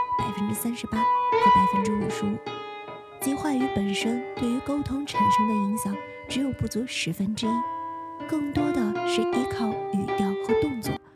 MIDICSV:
0, 0, Header, 1, 2, 480
1, 0, Start_track
1, 0, Tempo, 762389
1, 2518, Time_signature, 12, 3, 24, 8
1, 6904, End_track
2, 0, Start_track
2, 0, Title_t, "Steel-string acoustic guitar"
2, 0, Program_c, 0, 25
2, 0, Note_on_c, 0, 40, 74
2, 65, Note_off_c, 0, 40, 0
2, 116, Note_on_c, 0, 68, 98
2, 349, Note_on_c, 0, 40, 70
2, 597, Note_off_c, 0, 68, 0
2, 601, Note_on_c, 0, 71, 87
2, 786, Note_off_c, 0, 40, 0
2, 825, Note_off_c, 0, 71, 0
2, 832, Note_on_c, 0, 71, 96
2, 1080, Note_on_c, 0, 40, 68
2, 1090, Note_on_c, 0, 62, 45
2, 1153, Note_off_c, 0, 71, 0
2, 1153, Note_on_c, 0, 69, 96
2, 1264, Note_off_c, 0, 69, 0
2, 1267, Note_on_c, 0, 67, 68
2, 1315, Note_off_c, 0, 67, 0
2, 1319, Note_on_c, 0, 68, 83
2, 1420, Note_off_c, 0, 68, 0
2, 1511, Note_off_c, 0, 40, 0
2, 1551, Note_on_c, 0, 68, 93
2, 1811, Note_on_c, 0, 40, 70
2, 2022, Note_off_c, 0, 68, 0
2, 2024, Note_on_c, 0, 67, 85
2, 2236, Note_off_c, 0, 40, 0
2, 2260, Note_off_c, 0, 67, 0
2, 2268, Note_on_c, 0, 67, 82
2, 2523, Note_off_c, 0, 62, 0
2, 2523, Note_on_c, 0, 40, 74
2, 2525, Note_on_c, 0, 62, 45
2, 2747, Note_off_c, 0, 67, 0
2, 2750, Note_on_c, 0, 68, 91
2, 2952, Note_off_c, 0, 40, 0
2, 3234, Note_off_c, 0, 68, 0
2, 3237, Note_on_c, 0, 71, 89
2, 3240, Note_on_c, 0, 40, 71
2, 3671, Note_off_c, 0, 40, 0
2, 3727, Note_off_c, 0, 62, 0
2, 3729, Note_on_c, 0, 62, 45
2, 3958, Note_on_c, 0, 40, 68
2, 3964, Note_off_c, 0, 62, 0
2, 3966, Note_on_c, 0, 62, 49
2, 4390, Note_off_c, 0, 40, 0
2, 4676, Note_off_c, 0, 71, 0
2, 4677, Note_on_c, 0, 40, 75
2, 4679, Note_on_c, 0, 64, 48
2, 5110, Note_off_c, 0, 40, 0
2, 5153, Note_off_c, 0, 62, 0
2, 5161, Note_on_c, 0, 62, 48
2, 5371, Note_off_c, 0, 62, 0
2, 5390, Note_off_c, 0, 64, 0
2, 5392, Note_on_c, 0, 65, 85
2, 5403, Note_on_c, 0, 50, 69
2, 5629, Note_off_c, 0, 65, 0
2, 5636, Note_on_c, 0, 65, 87
2, 5832, Note_off_c, 0, 50, 0
2, 5869, Note_off_c, 0, 65, 0
2, 5871, Note_on_c, 0, 67, 98
2, 6116, Note_on_c, 0, 50, 74
2, 6340, Note_off_c, 0, 67, 0
2, 6347, Note_on_c, 0, 67, 85
2, 6549, Note_off_c, 0, 50, 0
2, 6593, Note_off_c, 0, 67, 0
2, 6602, Note_on_c, 0, 69, 95
2, 6703, Note_off_c, 0, 69, 0
2, 6827, Note_on_c, 0, 50, 75
2, 6836, Note_on_c, 0, 67, 93
2, 6904, Note_off_c, 0, 50, 0
2, 6904, Note_off_c, 0, 67, 0
2, 6904, End_track
0, 0, End_of_file